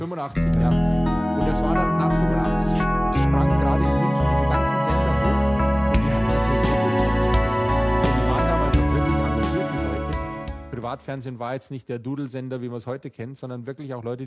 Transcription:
0.35 0.67 E1 medium
0.35 3.15 E2 medium
0.35 5.90 E3 medium
0.35 3.12 D#5 medium
0.35 3.12 F#5 medium
0.35 5.90 G#5 medium
0.71 1.17 E1 medium
0.71 1.40 G#3 medium
1.06 2.09 D#4 medium
1.41 1.87 E1 medium
1.41 2.45 G#3 medium
1.75 2.79 F#4 medium
2.10 2.41 E1 medium
2.10 3.22 D#4 medium
2.45 2.76 E1 medium
2.45 3.50 G#3 medium
2.80 3.11 E1 loud
2.80 3.22 F#4 medium
3.14 3.46 C#2 loud
3.14 5.94 C#3 medium
3.14 8.69 C#5 medium
3.14 5.91 B5 medium
3.50 3.96 C#2 medium
3.50 4.19 G#3 medium
3.85 4.89 B3 medium
4.20 4.66 C#2 medium
4.20 5.23 G#3 medium
4.54 5.59 E4 medium
4.89 5.20 C#2 medium
4.89 6.29 B3 medium
5.25 5.55 C#2 medium
5.25 6.01 G#3 medium
5.59 5.90 C#2 medium
5.59 7.33 E4 medium
5.94 6.25 A1 loud
5.94 8.73 A2 medium
5.94 8.71 F#4 medium
5.94 8.71 A5 medium
5.94 8.71 B5 medium
5.94 kick loud
5.94 closed hi-hat medium
6.29 6.75 A1 medium
6.29 6.98 B3 medium
6.29 closed hi-hat soft
6.64 7.68 C#4 medium
6.64 8.44 D#5 medium
6.64 snare medium
6.64 closed hi-hat medium
6.99 7.45 A1 medium
6.99 8.03 B3 medium
6.99 closed hi-hat soft
7.34 8.38 E4 medium
7.34 9.04 E5 medium
7.34 kick medium
7.34 closed hi-hat medium
7.69 7.99 A1 medium
7.69 9.42 C#4 soft
7.69 closed hi-hat soft
8.03 8.34 A1 medium
8.03 8.80 B3 medium
8.03 snare medium
8.03 closed hi-hat medium
8.38 8.69 A1 loud
8.38 10.12 E4 medium
8.38 closed hi-hat medium
8.73 9.04 D2 loud
8.73 12.10 D3 medium
8.73 11.50 E4 medium
8.73 11.50 C#5 medium
8.73 11.50 F#5 medium
8.73 11.50 C#6 medium
8.73 kick loud
8.73 closed hi-hat medium
9.08 9.54 D2 medium
9.08 9.78 A3 medium
9.08 closed hi-hat soft
9.43 10.48 C#4 medium
9.43 11.22 B4 medium
9.43 snare medium
9.43 closed hi-hat medium
9.67 11.42 E5 medium
9.77 10.24 D2 medium
9.77 10.82 A3 medium
9.77 closed hi-hat soft
10.13 11.17 E4 medium
10.13 kick medium
10.13 closed hi-hat medium
10.48 10.79 D2 medium
10.48 12.10 C#4 soft
10.48 kick medium
10.48 closed hi-hat soft
10.82 11.13 D2 medium
10.82 12.09 A3 medium
10.82 snare loud
10.82 closed hi-hat medium
11.17 11.48 D2 medium
11.17 12.09 E4 medium
11.17 kick medium
11.17 closed hi-hat soft

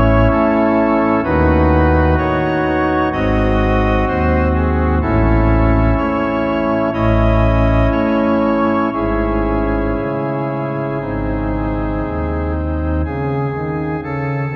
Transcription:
0.00 0.28 A1 medium
0.00 0.28 A2 medium
0.00 1.20 C#4 soft
0.00 1.20 E4 soft
0.00 0.28 C#5 loud
0.31 1.21 A3 medium
0.31 1.21 A4 loud
1.24 2.15 D#2 medium
1.24 2.15 D#3 medium
1.24 2.16 D#4 soft
1.24 3.08 F#4 soft
1.24 2.15 B4 loud
2.18 3.09 D#4 medium
2.18 3.09 C#5 loud
3.12 4.05 G#1 medium
3.12 4.04 G#2 medium
3.12 4.98 C4 soft
3.12 4.98 F#4 soft
3.12 4.05 D#5 loud
4.08 5.00 D#2 medium
4.08 4.48 C5 loud
4.55 4.95 G#4 medium
5.02 5.94 A1 medium
5.02 5.94 A2 medium
5.02 6.89 C#4 soft
5.02 6.89 E4 medium
5.02 5.94 A4 loud
5.97 6.90 A3 medium
5.97 6.90 C#5 medium
6.93 7.88 A1 medium
6.93 7.88 A2 medium
6.93 8.89 C#4 soft
6.93 8.89 E4 soft
6.93 7.88 D#5 medium
7.91 8.90 A3 medium
7.91 8.90 C#5 medium
8.93 9.95 G#1 medium
8.93 9.95 G#2 medium
8.93 10.98 C#4 soft
8.93 10.98 E4 soft
8.93 12.52 G#4 medium
9.98 10.99 C#3 medium
11.01 12.01 G#1 medium
11.01 12.01 G#2 soft
11.01 13.02 C4 soft
11.01 13.02 D#4 soft
12.04 13.03 D#2 medium
13.05 13.48 C#3 medium
13.05 14.00 G#4 medium
13.56 13.97 D#3 medium
14.04 14.45 C#3 medium
14.04 14.55 A4 medium
14.51 14.55 B2 medium

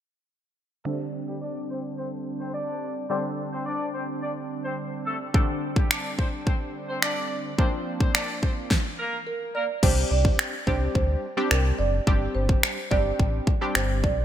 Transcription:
0.85 3.06 D3 medium
0.85 3.06 G3 medium
0.85 0.96 A3 medium
0.85 3.06 C4 medium
0.85 3.06 D4 medium
0.85 0.96 A4 medium
1.28 1.38 G3 medium
1.28 1.38 G4 medium
1.42 1.62 D4 medium
1.42 1.62 D5 medium
1.70 1.80 C4 medium
1.70 1.80 C5 medium
1.98 2.08 C4 medium
1.98 2.08 C5 medium
2.40 2.50 C4 medium
2.40 2.50 C5 medium
2.54 2.94 D4 medium
2.54 2.94 D5 medium
3.10 5.30 D3 medium
3.10 5.30 G3 medium
3.10 5.30 C4 medium
3.10 3.21 C4 medium
3.10 5.31 D4 medium
3.10 3.20 C5 medium
3.52 3.63 C4 medium
3.52 3.62 C5 medium
3.66 3.87 D4 medium
3.66 3.86 D5 medium
3.94 4.05 C4 medium
3.94 4.04 C5 medium
4.22 4.33 D4 medium
4.22 4.32 D5 medium
4.64 4.75 C4 medium
4.64 4.74 C5 medium
5.06 5.17 A3 medium
5.06 5.16 A4 medium
5.34 7.54 D3 medium
5.34 7.55 G3 medium
5.34 5.45 A3 medium
5.34 7.55 C4 medium
5.34 7.55 D4 medium
5.34 5.44 A4 medium
5.34 kick loud
5.76 5.87 G3 medium
5.76 5.86 G4 medium
5.76 kick medium
5.90 6.11 D4 medium
5.90 6.10 D5 medium
5.90 finger snap loud
6.18 6.29 C4 medium
6.18 6.28 C5 medium
6.18 kick medium
6.46 6.57 C4 medium
6.46 6.56 C5 medium
6.46 kick medium
6.88 6.99 C4 medium
6.88 6.98 C5 medium
7.02 7.43 D4 medium
7.02 7.42 D5 medium
7.02 finger snap loud
7.58 8.68 F3 medium
7.58 8.69 A#3 medium
7.58 8.69 C4 medium
7.58 7.69 C4 medium
7.58 8.69 D4 medium
7.58 7.69 C5 medium
7.58 kick loud
8.01 8.11 C4 medium
8.01 8.11 C5 medium
8.01 kick loud
8.15 8.35 D4 medium
8.15 8.34 D5 medium
8.15 finger snap loud
8.43 8.53 C4 medium
8.43 8.53 C5 medium
8.43 kick medium
8.71 kick loud
8.71 snare medium
8.99 9.19 A#3 medium
8.99 9.19 A#4 medium
9.27 9.39 A#4 medium
9.55 9.65 A#3 medium
9.55 9.65 A#4 medium
9.55 9.84 D5 medium
9.83 10.04 C2 loud
9.83 10.54 G3 medium
9.83 10.54 C4 medium
9.83 10.54 D4 medium
9.83 10.54 G4 medium
9.83 10.12 C5 loud
9.83 kick loud
9.83 crash medium
10.11 10.32 C2 loud
10.11 10.63 D5 medium
10.25 kick loud
10.39 finger snap loud
10.67 10.88 C2 medium
10.67 11.26 G3 medium
10.67 11.26 C4 medium
10.67 11.26 D4 medium
10.67 11.26 G4 medium
10.67 10.94 C5 medium
10.67 kick medium
10.95 11.16 D2 loud
10.95 11.53 C5 medium
10.95 kick medium
11.37 11.96 G3 medium
11.37 11.96 C4 medium
11.37 11.96 D4 medium
11.37 11.96 G4 medium
11.51 11.72 C2 medium
11.51 11.77 A#4 medium
11.51 finger snap loud
11.79 12.00 F#1 medium
11.79 12.37 D5 medium
12.07 12.28 G1 loud
12.07 12.78 G3 medium
12.07 12.78 C4 medium
12.07 12.78 D4 medium
12.07 12.78 G4 medium
12.07 kick loud
12.35 12.56 G1 loud
12.35 12.93 C5 medium
12.49 kick loud
12.63 finger snap loud
12.91 13.12 G1 medium
12.91 13.50 G3 medium
12.91 13.51 C4 medium
12.91 13.51 D4 medium
12.91 13.51 G4 medium
12.91 13.78 D5 loud
12.91 kick medium
13.20 13.41 A1 loud
13.20 kick medium
13.47 kick loud
13.61 14.21 G3 medium
13.61 14.21 C4 medium
13.61 14.21 D4 medium
13.61 14.21 G4 medium
13.75 14.05 G1 loud
13.75 14.02 C5 medium
13.75 finger snap loud
14.03 14.25 B1 medium
14.03 14.25 D5 medium
14.03 kick medium

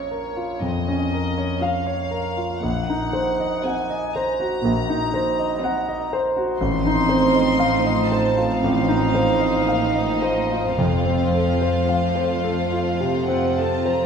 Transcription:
0.00 0.56 A#1 soft
0.00 0.37 F3 soft
0.00 0.88 C#4 soft
0.00 0.36 F4 soft
0.00 0.11 A#4 soft
0.00 0.36 A#4 soft
0.00 0.61 C#5 soft
0.00 1.38 C#5 soft
0.00 1.62 F5 soft
0.11 0.51 A#4 soft
0.37 0.76 F4 soft
0.61 1.41 F2 soft
0.61 1.01 F2 soft
0.61 1.61 D#5 soft
0.88 1.27 C#4 soft
1.13 1.52 A#4 soft
1.38 1.77 C#5 soft
1.60 2.38 F3 soft
1.60 2.39 C#4 soft
1.60 2.38 F4 soft
1.60 2.38 A#4 soft
1.60 2.63 F5 soft
1.60 2.02 F5 soft
1.86 2.27 C#5 soft
2.11 2.52 A#4 soft
2.37 2.63 F4 soft
2.62 3.45 A#1 soft
2.62 4.60 A#1 soft
2.62 3.45 A#2 soft
2.62 3.63 F#5 soft
2.90 3.29 D#4 soft
3.13 3.54 C5 soft
3.40 3.80 D#5 soft
3.64 4.40 F#3 soft
3.64 4.40 C4 soft
3.64 4.40 D#4 soft
3.64 4.40 C5 soft
3.64 4.05 F#5 soft
3.64 4.15 G#5 soft
3.90 4.29 D#5 soft
4.15 4.54 C5 soft
4.15 6.11 A#5 soft
4.40 4.79 F#4 soft
4.64 6.56 A#1 soft
4.64 5.43 A#2 soft
4.89 5.28 D#4 soft
5.14 5.52 C5 soft
5.39 5.77 D#5 soft
5.61 6.36 F#3 soft
5.61 6.36 C4 soft
5.61 6.36 D#4 soft
5.61 6.36 C5 soft
5.61 6.02 F#5 soft
5.89 6.27 D#5 soft
6.13 6.51 C5 soft
6.37 6.61 F#4 soft
6.59 7.56 A1 soft
6.59 8.58 A1 soft
6.59 10.73 A2 soft
6.59 8.57 F3 soft
6.59 8.57 C4 soft
6.59 8.57 D#4 soft
6.59 8.57 C5 soft
6.59 8.07 C6 medium
6.87 7.26 D#4 soft
7.09 7.49 C5 soft
7.35 7.75 D#5 soft
7.59 8.00 F5 soft
7.86 8.26 D#5 soft
8.10 8.52 C5 soft
8.10 8.61 A5 medium
8.37 8.78 F4 soft
8.60 10.74 A1 soft
8.60 10.73 F3 soft
8.60 9.64 C4 soft
8.60 10.73 D#4 soft
8.60 10.73 C5 soft
8.60 10.18 F5 medium
8.89 9.30 D#4 soft
9.15 9.57 C5 soft
9.40 9.83 D#5 soft
9.67 10.75 A#3 soft
9.67 10.11 F5 soft
9.95 10.39 D#5 soft
10.21 10.67 C5 soft
10.21 10.77 D#5 soft
10.52 10.79 F4 soft
10.76 11.83 F1 soft
10.76 14.05 F2 soft
10.76 12.97 F2 soft
10.76 14.05 F3 soft
10.76 14.05 A3 soft
10.76 14.05 F4 soft
10.76 14.05 C5 soft
10.76 13.24 F5 medium
11.05 11.49 C4 soft
11.34 11.77 A4 soft
11.62 12.05 C5 soft
11.89 12.33 F5 soft
12.16 12.60 C5 soft
12.44 12.89 A4 soft
12.72 13.18 F4 soft
13.00 13.46 C3 soft
13.28 13.75 C4 soft
13.28 13.57 F#5 soft
13.58 14.04 A4 soft
13.58 13.87 A5 soft
13.85 14.05 C5 soft
13.85 14.05 A#5 soft

